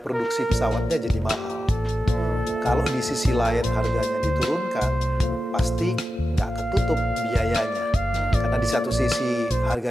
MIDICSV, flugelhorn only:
0, 0, Header, 1, 2, 480
1, 0, Start_track
1, 0, Key_signature, -2, "major"
1, 0, Tempo, 781250
1, 317, Time_signature, 4, 2, 24, 8
1, 5992, End_track
2, 0, Start_track
2, 0, Title_t, "Flugelhorn"
2, 0, Program_c, 0, 56
2, 81, Note_on_c, 0, 70, 97
2, 535, Note_off_c, 0, 70, 0
2, 805, Note_on_c, 0, 67, 68
2, 1042, Note_on_c, 0, 69, 86
2, 1051, Note_off_c, 0, 67, 0
2, 1991, Note_off_c, 0, 69, 0
2, 1995, Note_on_c, 0, 69, 81
2, 2231, Note_on_c, 0, 72, 95
2, 2240, Note_off_c, 0, 69, 0
2, 3674, Note_off_c, 0, 72, 0
2, 3924, Note_on_c, 0, 77, 92
2, 4648, Note_on_c, 0, 74, 85
2, 4658, Note_off_c, 0, 77, 0
2, 4885, Note_on_c, 0, 77, 94
2, 4895, Note_off_c, 0, 74, 0
2, 5125, Note_on_c, 0, 74, 93
2, 5135, Note_off_c, 0, 77, 0
2, 5435, Note_off_c, 0, 74, 0
2, 5438, Note_on_c, 0, 73, 61
2, 5484, Note_on_c, 0, 74, 88
2, 5493, Note_off_c, 0, 73, 0
2, 5844, Note_on_c, 0, 72, 85
2, 5854, Note_off_c, 0, 74, 0
2, 5992, Note_off_c, 0, 72, 0
2, 5992, End_track
0, 0, End_of_file